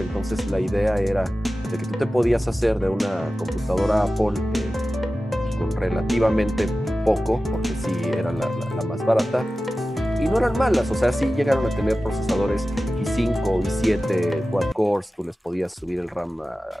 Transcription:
Already playing: C4
0.10 A1 A3
0.29 closed hi-hat
0.39 A1, cross-stick, snare
0.48 C3, closed hi-hat
0.58 E3
0.67 A1 A2, closed hi-hat
0.87 closed hi-hat
0.97 closed hi-hat
1.07 closed hi-hat
1.26 A1 A3, closed hi-hat
1.45 C4, snare, closed hi-hat
1.65 A2 A3, closed hi-hat
1.69 closed hi-hat
1.74 closed hi-hat
1.79 closed hi-hat
1.84 closed hi-hat
1.94 cross-stick
2.03 C3
2.22 A1 A2, closed hi-hat
2.42 closed hi-hat
2.52 A1
2.61 closed hi-hat
2.80 A3
3.00 C4, snare, closed hi-hat
3.19 A2 A3
3.39 closed hi-hat
3.45 A1, cross-stick, closed hi-hat
3.52 closed hi-hat
3.57 C3, open hi-hat
3.77 A1 A2 C3 A3 E4, closed hi-hat, crash
3.97 closed hi-hat
4.07 G4, closed hi-hat
4.16 closed hi-hat
4.35 C2 A3 A4, closed hi-hat
4.54 C4, snare, closed hi-hat
4.74 C2 A3 C5, closed hi-hat
4.79 closed hi-hat
4.84 closed hi-hat
4.89 closed hi-hat
4.94 D5, closed hi-hat
5.03 cross-stick
5.13 A2 C3
5.32 A1 A2 C5, closed hi-hat
5.52 A#1, closed hi-hat
5.61 A1 A4
5.71 closed hi-hat
5.90 A3 G4
6.10 C4 A4, snare, closed hi-hat
6.29 A1 A3 C5
6.49 closed hi-hat
6.58 A1, cross-stick, snare
6.68 C3 A4, closed hi-hat
6.77 E3
6.87 A1 A2 E4, closed hi-hat
7.07 closed hi-hat
7.16 G4, closed hi-hat
7.26 closed hi-hat
7.45 A1 A3 A4, closed hi-hat
7.64 C4, snare, closed hi-hat
7.84 A2 A3 C5, closed hi-hat
7.89 closed hi-hat
7.94 closed hi-hat
7.98 closed hi-hat
8.03 D5, closed hi-hat
8.13 cross-stick
8.23 C3
8.42 A2 C5, closed hi-hat
8.61 closed hi-hat
8.71 A4
8.81 closed hi-hat
9.00 A3 G4
9.19 C4 A4, snare, closed hi-hat
9.39 A3 A#4
9.58 A4, closed hi-hat
9.65 cross-stick, closed hi-hat
9.71 closed hi-hat
9.77 C3 G4, open hi-hat
9.96 A1 A2 E4 E5, closed hi-hat
10.16 closed hi-hat
10.26 G4, closed hi-hat
10.35 closed hi-hat
10.55 C2 A3 A4 C5, closed hi-hat
10.74 C4, snare, closed hi-hat
10.94 C2 A3 C5, closed hi-hat
10.98 closed hi-hat
11.03 closed hi-hat
11.08 closed hi-hat
11.13 D5, closed hi-hat
11.23 cross-stick
11.32 A2 C3
11.52 A1 A2 C5 E5, closed hi-hat
11.71 A#1, closed hi-hat
11.81 A1 A4
11.90 closed hi-hat
12.10 A3 G4
12.29 C4 A4, snare, closed hi-hat
12.48 A1 A3 C5
12.68 closed hi-hat
12.77 A1, cross-stick, snare
12.87 C3 A4, closed hi-hat
12.97 E3
13.06 A1 A2 C3 A3 E4 E5, closed hi-hat
13.26 closed hi-hat
13.35 G4, closed hi-hat
13.45 closed hi-hat
13.64 A1 A3 A4 C5, closed hi-hat
13.84 C4, snare, closed hi-hat
14.03 A2 A3 C5, closed hi-hat
14.08 closed hi-hat
14.13 closed hi-hat
14.18 closed hi-hat
14.23 D5, closed hi-hat
14.32 cross-stick
14.42 C3
14.61 A1 A2 C5 E5, closed hi-hat

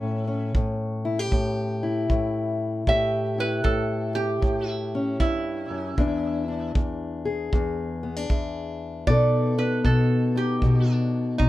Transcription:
Already playing: A2 C#4 E4
0.27 C#4
0.55 A2, kick
1.05 E4
1.19 G4
1.31 A2, kick
1.83 E4
2.10 A2, kick
2.87 A2 G4 E5, kick
3.38 E4 B4
3.64 A2 A4, kick
4.15 G4
4.42 A2, kick
4.68 E4
4.95 C#4
5.20 G2 E4, kick
5.70 F#2
5.98 E2 D4, kick
6.48 D4
6.75 E2, kick
7.25 G#4
7.53 E2, kick
8.03 B3
8.16 D4
8.30 E2, kick
9.07 B2 B3 D#4 A4 D5, kick
9.58 D#4 B4
9.84 B2 A4, kick
10.36 D#4 G4
10.62 B2, kick
10.90 D4
11.38 B2 D#4, kick

